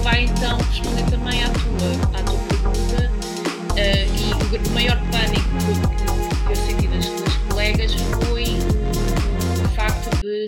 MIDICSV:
0, 0, Header, 1, 6, 480
1, 0, Start_track
1, 0, Key_signature, -4, "minor"
1, 0, Tempo, 476190
1, 126, Time_signature, 4, 2, 24, 8
1, 10298, End_track
2, 0, Start_track
2, 0, Title_t, "Ambient pad"
2, 0, Program_c, 0, 92
2, 0, Note_on_c, 0, 65, 85
2, 0, Note_on_c, 0, 70, 72
2, 0, Note_on_c, 0, 79, 78
2, 4804, Note_on_c, 0, 75, 79
2, 4831, Note_off_c, 0, 79, 0
2, 10298, Note_off_c, 0, 65, 0
2, 10298, Note_off_c, 0, 70, 0
2, 10298, Note_off_c, 0, 75, 0
2, 10298, End_track
3, 0, Start_track
3, 0, Title_t, "String section"
3, 0, Program_c, 1, 48
3, 0, Note_on_c, 1, 53, 85
3, 0, Note_on_c, 1, 56, 78
3, 0, Note_on_c, 1, 58, 93
3, 3954, Note_off_c, 1, 58, 0
3, 3965, Note_on_c, 1, 68, 94
3, 7796, Note_off_c, 1, 68, 0
3, 7806, Note_on_c, 1, 65, 94
3, 10298, Note_off_c, 1, 53, 0
3, 10298, Note_off_c, 1, 56, 0
3, 10298, Note_off_c, 1, 65, 0
3, 10298, End_track
4, 0, Start_track
4, 0, Title_t, "FM bass"
4, 0, Program_c, 2, 39
4, 0, Note_on_c, 2, 29, 100
4, 111, Note_off_c, 2, 29, 0
4, 512, Note_on_c, 2, 32, 105
4, 831, Note_off_c, 2, 32, 0
4, 2046, Note_on_c, 2, 29, 100
4, 2271, Note_off_c, 2, 29, 0
4, 2285, Note_on_c, 2, 29, 95
4, 2408, Note_off_c, 2, 29, 0
4, 2671, Note_on_c, 2, 29, 99
4, 2990, Note_off_c, 2, 29, 0
4, 3726, Note_on_c, 2, 27, 96
4, 3951, Note_off_c, 2, 27, 0
4, 4351, Note_on_c, 2, 32, 101
4, 4670, Note_off_c, 2, 32, 0
4, 5885, Note_on_c, 2, 29, 100
4, 6110, Note_off_c, 2, 29, 0
4, 6126, Note_on_c, 2, 29, 98
4, 6248, Note_off_c, 2, 29, 0
4, 6513, Note_on_c, 2, 29, 97
4, 6831, Note_off_c, 2, 29, 0
4, 7565, Note_on_c, 2, 29, 98
4, 7790, Note_off_c, 2, 29, 0
4, 8192, Note_on_c, 2, 32, 101
4, 8510, Note_off_c, 2, 32, 0
4, 9726, Note_on_c, 2, 29, 101
4, 9951, Note_off_c, 2, 29, 0
4, 9966, Note_on_c, 2, 29, 98
4, 10089, Note_off_c, 2, 29, 0
4, 10298, End_track
5, 0, Start_track
5, 0, Title_t, "Wobble bass"
5, 0, Program_c, 3, 39
5, 125, Note_on_c, 3, 29, 101
5, 488, Note_off_c, 3, 29, 0
5, 844, Note_on_c, 3, 29, 95
5, 1310, Note_off_c, 3, 29, 0
5, 1324, Note_on_c, 3, 27, 99
5, 1687, Note_off_c, 3, 27, 0
5, 1712, Note_on_c, 3, 41, 103
5, 2031, Note_off_c, 3, 41, 0
5, 3966, Note_on_c, 3, 29, 104
5, 4329, Note_off_c, 3, 29, 0
5, 4684, Note_on_c, 3, 29, 96
5, 5150, Note_off_c, 3, 29, 0
5, 5165, Note_on_c, 3, 27, 102
5, 5528, Note_off_c, 3, 27, 0
5, 5551, Note_on_c, 3, 41, 102
5, 5870, Note_off_c, 3, 41, 0
5, 6846, Note_on_c, 3, 41, 93
5, 7071, Note_off_c, 3, 41, 0
5, 7806, Note_on_c, 3, 29, 104
5, 8168, Note_off_c, 3, 29, 0
5, 8525, Note_on_c, 3, 29, 94
5, 8990, Note_off_c, 3, 29, 0
5, 9006, Note_on_c, 3, 27, 98
5, 9368, Note_off_c, 3, 27, 0
5, 9392, Note_on_c, 3, 41, 102
5, 9711, Note_off_c, 3, 41, 0
5, 10298, End_track
6, 0, Start_track
6, 0, Title_t, "Drums"
6, 32, Note_on_c, 9, 42, 50
6, 125, Note_off_c, 9, 42, 0
6, 125, Note_on_c, 9, 36, 118
6, 125, Note_on_c, 9, 42, 70
6, 125, Note_on_c, 9, 51, 61
6, 226, Note_off_c, 9, 36, 0
6, 226, Note_off_c, 9, 42, 0
6, 226, Note_off_c, 9, 51, 0
6, 272, Note_on_c, 9, 42, 55
6, 366, Note_on_c, 9, 46, 106
6, 366, Note_on_c, 9, 51, 85
6, 373, Note_off_c, 9, 42, 0
6, 467, Note_off_c, 9, 46, 0
6, 467, Note_off_c, 9, 51, 0
6, 605, Note_on_c, 9, 36, 125
6, 605, Note_on_c, 9, 38, 118
6, 605, Note_on_c, 9, 42, 65
6, 605, Note_on_c, 9, 51, 58
6, 706, Note_off_c, 9, 36, 0
6, 706, Note_off_c, 9, 38, 0
6, 706, Note_off_c, 9, 42, 0
6, 706, Note_off_c, 9, 51, 0
6, 844, Note_on_c, 9, 46, 103
6, 844, Note_on_c, 9, 51, 86
6, 945, Note_off_c, 9, 46, 0
6, 945, Note_off_c, 9, 51, 0
6, 991, Note_on_c, 9, 42, 56
6, 1085, Note_on_c, 9, 36, 108
6, 1086, Note_off_c, 9, 42, 0
6, 1086, Note_on_c, 9, 42, 67
6, 1086, Note_on_c, 9, 51, 63
6, 1186, Note_off_c, 9, 36, 0
6, 1186, Note_off_c, 9, 42, 0
6, 1186, Note_off_c, 9, 51, 0
6, 1325, Note_on_c, 9, 46, 100
6, 1325, Note_on_c, 9, 51, 84
6, 1425, Note_off_c, 9, 46, 0
6, 1425, Note_off_c, 9, 51, 0
6, 1471, Note_on_c, 9, 42, 58
6, 1565, Note_off_c, 9, 42, 0
6, 1565, Note_on_c, 9, 36, 116
6, 1565, Note_on_c, 9, 38, 115
6, 1565, Note_on_c, 9, 42, 72
6, 1565, Note_on_c, 9, 51, 60
6, 1666, Note_off_c, 9, 36, 0
6, 1666, Note_off_c, 9, 38, 0
6, 1666, Note_off_c, 9, 42, 0
6, 1666, Note_off_c, 9, 51, 0
6, 1805, Note_on_c, 9, 46, 103
6, 1805, Note_on_c, 9, 51, 86
6, 1906, Note_off_c, 9, 46, 0
6, 1906, Note_off_c, 9, 51, 0
6, 1952, Note_on_c, 9, 42, 53
6, 2045, Note_on_c, 9, 36, 117
6, 2046, Note_off_c, 9, 42, 0
6, 2046, Note_on_c, 9, 42, 71
6, 2046, Note_on_c, 9, 51, 60
6, 2146, Note_off_c, 9, 36, 0
6, 2147, Note_off_c, 9, 42, 0
6, 2147, Note_off_c, 9, 51, 0
6, 2191, Note_on_c, 9, 42, 55
6, 2286, Note_on_c, 9, 46, 110
6, 2286, Note_on_c, 9, 51, 84
6, 2292, Note_off_c, 9, 42, 0
6, 2387, Note_off_c, 9, 46, 0
6, 2387, Note_off_c, 9, 51, 0
6, 2525, Note_on_c, 9, 36, 127
6, 2525, Note_on_c, 9, 38, 121
6, 2525, Note_on_c, 9, 42, 72
6, 2525, Note_on_c, 9, 51, 59
6, 2626, Note_off_c, 9, 36, 0
6, 2626, Note_off_c, 9, 38, 0
6, 2626, Note_off_c, 9, 42, 0
6, 2626, Note_off_c, 9, 51, 0
6, 2766, Note_on_c, 9, 46, 103
6, 2766, Note_on_c, 9, 51, 82
6, 2866, Note_off_c, 9, 46, 0
6, 2866, Note_off_c, 9, 51, 0
6, 2912, Note_on_c, 9, 42, 57
6, 3006, Note_off_c, 9, 42, 0
6, 3006, Note_on_c, 9, 36, 117
6, 3006, Note_on_c, 9, 42, 73
6, 3006, Note_on_c, 9, 51, 60
6, 3106, Note_off_c, 9, 36, 0
6, 3107, Note_off_c, 9, 42, 0
6, 3107, Note_off_c, 9, 51, 0
6, 3245, Note_on_c, 9, 46, 103
6, 3245, Note_on_c, 9, 51, 81
6, 3346, Note_off_c, 9, 46, 0
6, 3346, Note_off_c, 9, 51, 0
6, 3392, Note_on_c, 9, 42, 57
6, 3486, Note_off_c, 9, 42, 0
6, 3486, Note_on_c, 9, 38, 126
6, 3486, Note_on_c, 9, 42, 69
6, 3486, Note_on_c, 9, 51, 61
6, 3587, Note_off_c, 9, 38, 0
6, 3587, Note_off_c, 9, 42, 0
6, 3587, Note_off_c, 9, 51, 0
6, 3726, Note_on_c, 9, 46, 103
6, 3726, Note_on_c, 9, 51, 83
6, 3826, Note_off_c, 9, 46, 0
6, 3826, Note_off_c, 9, 51, 0
6, 3872, Note_on_c, 9, 42, 52
6, 3963, Note_on_c, 9, 82, 39
6, 3966, Note_off_c, 9, 42, 0
6, 3966, Note_on_c, 9, 36, 124
6, 3966, Note_on_c, 9, 42, 69
6, 3966, Note_on_c, 9, 49, 78
6, 3966, Note_on_c, 9, 51, 56
6, 4063, Note_off_c, 9, 82, 0
6, 4066, Note_off_c, 9, 42, 0
6, 4066, Note_off_c, 9, 49, 0
6, 4066, Note_off_c, 9, 51, 0
6, 4067, Note_off_c, 9, 36, 0
6, 4111, Note_on_c, 9, 42, 57
6, 4205, Note_on_c, 9, 46, 113
6, 4205, Note_on_c, 9, 51, 87
6, 4208, Note_on_c, 9, 82, 90
6, 4212, Note_off_c, 9, 42, 0
6, 4306, Note_off_c, 9, 46, 0
6, 4306, Note_off_c, 9, 51, 0
6, 4309, Note_off_c, 9, 82, 0
6, 4359, Note_on_c, 9, 82, 59
6, 4445, Note_on_c, 9, 38, 123
6, 4445, Note_on_c, 9, 42, 71
6, 4445, Note_on_c, 9, 51, 55
6, 4446, Note_on_c, 9, 36, 127
6, 4447, Note_off_c, 9, 82, 0
6, 4447, Note_on_c, 9, 82, 40
6, 4546, Note_off_c, 9, 36, 0
6, 4546, Note_off_c, 9, 38, 0
6, 4546, Note_off_c, 9, 42, 0
6, 4546, Note_off_c, 9, 51, 0
6, 4547, Note_off_c, 9, 82, 0
6, 4686, Note_on_c, 9, 46, 107
6, 4686, Note_on_c, 9, 51, 82
6, 4688, Note_on_c, 9, 82, 94
6, 4787, Note_off_c, 9, 46, 0
6, 4787, Note_off_c, 9, 51, 0
6, 4788, Note_off_c, 9, 82, 0
6, 4829, Note_on_c, 9, 82, 49
6, 4832, Note_on_c, 9, 42, 57
6, 4926, Note_off_c, 9, 42, 0
6, 4926, Note_on_c, 9, 36, 122
6, 4926, Note_on_c, 9, 42, 71
6, 4926, Note_on_c, 9, 51, 55
6, 4928, Note_off_c, 9, 82, 0
6, 4928, Note_on_c, 9, 82, 38
6, 5026, Note_off_c, 9, 36, 0
6, 5027, Note_off_c, 9, 42, 0
6, 5027, Note_off_c, 9, 51, 0
6, 5029, Note_off_c, 9, 82, 0
6, 5166, Note_on_c, 9, 46, 106
6, 5166, Note_on_c, 9, 51, 78
6, 5166, Note_on_c, 9, 82, 86
6, 5267, Note_off_c, 9, 46, 0
6, 5267, Note_off_c, 9, 51, 0
6, 5267, Note_off_c, 9, 82, 0
6, 5310, Note_on_c, 9, 82, 45
6, 5312, Note_on_c, 9, 42, 59
6, 5405, Note_off_c, 9, 42, 0
6, 5405, Note_off_c, 9, 82, 0
6, 5405, Note_on_c, 9, 38, 123
6, 5405, Note_on_c, 9, 42, 71
6, 5405, Note_on_c, 9, 51, 60
6, 5405, Note_on_c, 9, 82, 39
6, 5406, Note_on_c, 9, 36, 123
6, 5505, Note_off_c, 9, 38, 0
6, 5505, Note_off_c, 9, 82, 0
6, 5506, Note_off_c, 9, 36, 0
6, 5506, Note_off_c, 9, 42, 0
6, 5506, Note_off_c, 9, 51, 0
6, 5644, Note_on_c, 9, 46, 105
6, 5644, Note_on_c, 9, 51, 79
6, 5650, Note_on_c, 9, 82, 94
6, 5745, Note_off_c, 9, 46, 0
6, 5745, Note_off_c, 9, 51, 0
6, 5751, Note_off_c, 9, 82, 0
6, 5790, Note_on_c, 9, 42, 54
6, 5791, Note_on_c, 9, 82, 55
6, 5883, Note_off_c, 9, 82, 0
6, 5883, Note_on_c, 9, 82, 37
6, 5885, Note_off_c, 9, 42, 0
6, 5885, Note_on_c, 9, 36, 127
6, 5885, Note_on_c, 9, 42, 67
6, 5885, Note_on_c, 9, 51, 55
6, 5984, Note_off_c, 9, 82, 0
6, 5986, Note_off_c, 9, 36, 0
6, 5986, Note_off_c, 9, 42, 0
6, 5986, Note_off_c, 9, 51, 0
6, 6030, Note_on_c, 9, 42, 57
6, 6125, Note_on_c, 9, 46, 115
6, 6125, Note_on_c, 9, 51, 80
6, 6126, Note_on_c, 9, 82, 104
6, 6131, Note_off_c, 9, 42, 0
6, 6225, Note_off_c, 9, 46, 0
6, 6225, Note_off_c, 9, 51, 0
6, 6227, Note_off_c, 9, 82, 0
6, 6274, Note_on_c, 9, 82, 60
6, 6365, Note_on_c, 9, 36, 127
6, 6365, Note_on_c, 9, 38, 127
6, 6365, Note_on_c, 9, 42, 66
6, 6365, Note_on_c, 9, 51, 54
6, 6368, Note_off_c, 9, 82, 0
6, 6368, Note_on_c, 9, 82, 42
6, 6465, Note_off_c, 9, 38, 0
6, 6466, Note_off_c, 9, 36, 0
6, 6466, Note_off_c, 9, 42, 0
6, 6466, Note_off_c, 9, 51, 0
6, 6469, Note_off_c, 9, 82, 0
6, 6602, Note_on_c, 9, 82, 104
6, 6605, Note_on_c, 9, 46, 109
6, 6605, Note_on_c, 9, 51, 78
6, 6703, Note_off_c, 9, 82, 0
6, 6706, Note_off_c, 9, 46, 0
6, 6706, Note_off_c, 9, 51, 0
6, 6746, Note_on_c, 9, 82, 53
6, 6752, Note_on_c, 9, 42, 55
6, 6846, Note_off_c, 9, 42, 0
6, 6846, Note_on_c, 9, 36, 127
6, 6846, Note_on_c, 9, 42, 70
6, 6846, Note_on_c, 9, 51, 57
6, 6847, Note_off_c, 9, 82, 0
6, 6848, Note_on_c, 9, 82, 44
6, 6946, Note_off_c, 9, 36, 0
6, 6947, Note_off_c, 9, 42, 0
6, 6947, Note_off_c, 9, 51, 0
6, 6949, Note_off_c, 9, 82, 0
6, 7078, Note_on_c, 9, 82, 99
6, 7086, Note_on_c, 9, 46, 106
6, 7086, Note_on_c, 9, 51, 76
6, 7179, Note_off_c, 9, 82, 0
6, 7186, Note_off_c, 9, 46, 0
6, 7186, Note_off_c, 9, 51, 0
6, 7232, Note_on_c, 9, 42, 53
6, 7232, Note_on_c, 9, 82, 55
6, 7324, Note_off_c, 9, 82, 0
6, 7324, Note_on_c, 9, 82, 37
6, 7326, Note_off_c, 9, 42, 0
6, 7326, Note_on_c, 9, 36, 126
6, 7326, Note_on_c, 9, 38, 127
6, 7326, Note_on_c, 9, 42, 66
6, 7326, Note_on_c, 9, 51, 57
6, 7425, Note_off_c, 9, 82, 0
6, 7426, Note_off_c, 9, 36, 0
6, 7427, Note_off_c, 9, 38, 0
6, 7427, Note_off_c, 9, 42, 0
6, 7427, Note_off_c, 9, 51, 0
6, 7566, Note_on_c, 9, 46, 118
6, 7566, Note_on_c, 9, 51, 76
6, 7573, Note_on_c, 9, 82, 103
6, 7667, Note_off_c, 9, 46, 0
6, 7667, Note_off_c, 9, 51, 0
6, 7674, Note_off_c, 9, 82, 0
6, 7712, Note_on_c, 9, 42, 51
6, 7715, Note_on_c, 9, 82, 56
6, 7805, Note_on_c, 9, 36, 127
6, 7806, Note_off_c, 9, 82, 0
6, 7806, Note_on_c, 9, 82, 39
6, 7807, Note_off_c, 9, 42, 0
6, 7807, Note_on_c, 9, 42, 64
6, 7807, Note_on_c, 9, 51, 55
6, 7906, Note_off_c, 9, 36, 0
6, 7907, Note_off_c, 9, 42, 0
6, 7907, Note_off_c, 9, 51, 0
6, 7907, Note_off_c, 9, 82, 0
6, 7952, Note_on_c, 9, 42, 52
6, 8038, Note_on_c, 9, 82, 90
6, 8047, Note_on_c, 9, 46, 121
6, 8047, Note_on_c, 9, 51, 80
6, 8053, Note_off_c, 9, 42, 0
6, 8138, Note_off_c, 9, 82, 0
6, 8148, Note_off_c, 9, 46, 0
6, 8148, Note_off_c, 9, 51, 0
6, 8196, Note_on_c, 9, 82, 61
6, 8286, Note_off_c, 9, 82, 0
6, 8286, Note_on_c, 9, 36, 127
6, 8286, Note_on_c, 9, 82, 44
6, 8287, Note_on_c, 9, 38, 125
6, 8287, Note_on_c, 9, 42, 66
6, 8287, Note_on_c, 9, 51, 52
6, 8386, Note_off_c, 9, 36, 0
6, 8386, Note_off_c, 9, 82, 0
6, 8388, Note_off_c, 9, 38, 0
6, 8388, Note_off_c, 9, 42, 0
6, 8388, Note_off_c, 9, 51, 0
6, 8522, Note_on_c, 9, 82, 108
6, 8527, Note_on_c, 9, 46, 116
6, 8527, Note_on_c, 9, 51, 75
6, 8623, Note_off_c, 9, 82, 0
6, 8628, Note_off_c, 9, 46, 0
6, 8628, Note_off_c, 9, 51, 0
6, 8670, Note_on_c, 9, 82, 59
6, 8673, Note_on_c, 9, 42, 51
6, 8763, Note_off_c, 9, 82, 0
6, 8763, Note_on_c, 9, 82, 41
6, 8766, Note_on_c, 9, 36, 124
6, 8767, Note_off_c, 9, 42, 0
6, 8767, Note_on_c, 9, 42, 66
6, 8767, Note_on_c, 9, 51, 56
6, 8864, Note_off_c, 9, 82, 0
6, 8867, Note_off_c, 9, 36, 0
6, 8868, Note_off_c, 9, 42, 0
6, 8868, Note_off_c, 9, 51, 0
6, 9007, Note_on_c, 9, 46, 108
6, 9007, Note_on_c, 9, 51, 75
6, 9008, Note_on_c, 9, 82, 98
6, 9108, Note_off_c, 9, 46, 0
6, 9108, Note_off_c, 9, 51, 0
6, 9109, Note_off_c, 9, 82, 0
6, 9153, Note_on_c, 9, 42, 53
6, 9157, Note_on_c, 9, 82, 57
6, 9245, Note_off_c, 9, 82, 0
6, 9245, Note_on_c, 9, 82, 43
6, 9246, Note_off_c, 9, 42, 0
6, 9246, Note_on_c, 9, 36, 127
6, 9246, Note_on_c, 9, 38, 121
6, 9246, Note_on_c, 9, 42, 67
6, 9246, Note_on_c, 9, 51, 56
6, 9345, Note_off_c, 9, 82, 0
6, 9347, Note_off_c, 9, 36, 0
6, 9347, Note_off_c, 9, 38, 0
6, 9347, Note_off_c, 9, 42, 0
6, 9347, Note_off_c, 9, 51, 0
6, 9482, Note_on_c, 9, 82, 105
6, 9487, Note_on_c, 9, 46, 111
6, 9487, Note_on_c, 9, 51, 76
6, 9583, Note_off_c, 9, 82, 0
6, 9587, Note_off_c, 9, 46, 0
6, 9587, Note_off_c, 9, 51, 0
6, 9632, Note_on_c, 9, 82, 57
6, 9633, Note_on_c, 9, 42, 49
6, 9725, Note_off_c, 9, 82, 0
6, 9725, Note_on_c, 9, 82, 43
6, 9726, Note_on_c, 9, 36, 127
6, 9727, Note_off_c, 9, 42, 0
6, 9727, Note_on_c, 9, 42, 65
6, 9727, Note_on_c, 9, 51, 54
6, 9825, Note_off_c, 9, 82, 0
6, 9827, Note_off_c, 9, 36, 0
6, 9827, Note_off_c, 9, 42, 0
6, 9827, Note_off_c, 9, 51, 0
6, 9873, Note_on_c, 9, 42, 54
6, 9966, Note_on_c, 9, 36, 64
6, 9966, Note_on_c, 9, 82, 96
6, 9967, Note_on_c, 9, 46, 116
6, 9967, Note_on_c, 9, 51, 84
6, 9974, Note_off_c, 9, 42, 0
6, 10067, Note_off_c, 9, 36, 0
6, 10067, Note_off_c, 9, 82, 0
6, 10068, Note_off_c, 9, 46, 0
6, 10068, Note_off_c, 9, 51, 0
6, 10111, Note_on_c, 9, 82, 50
6, 10201, Note_off_c, 9, 82, 0
6, 10201, Note_on_c, 9, 82, 39
6, 10206, Note_on_c, 9, 36, 127
6, 10206, Note_on_c, 9, 38, 120
6, 10206, Note_on_c, 9, 42, 66
6, 10206, Note_on_c, 9, 51, 55
6, 10298, Note_off_c, 9, 36, 0
6, 10298, Note_off_c, 9, 38, 0
6, 10298, Note_off_c, 9, 42, 0
6, 10298, Note_off_c, 9, 51, 0
6, 10298, Note_off_c, 9, 82, 0
6, 10298, End_track
0, 0, End_of_file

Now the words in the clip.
vai então responder também à tua, à tua pergunta. Uh, e o, o, maior pânico que, que, que eu senti das, das colegas foi o, o facto de